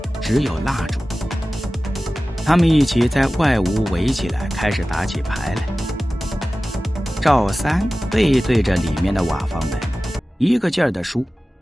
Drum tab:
HH |xxoxx-oxxxoxxxox|xxoxx-oxxxoxxxox|xxoxx-oxxxoxxxox|xxoxx-oxxxoxxxox|
CP |----x-------x---|-x--x-------x---|----x-------x---|-x--x-------x---|
BD |o---o---o---o---|o---o---o---o---|o---o---o---o---|o---o---o---o---|

HH |xxoxx-oxxxoxxxox|xxoxx-oxxxoxxxox|
CP |----x-------x---|-x--x-------x---|
BD |o---o---o---o---|o---o---o---o---|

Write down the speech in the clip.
只有蜡烛。他们一起在外屋围起来，开始打起牌来。赵三背对着里面的瓦房门，一个劲儿的输，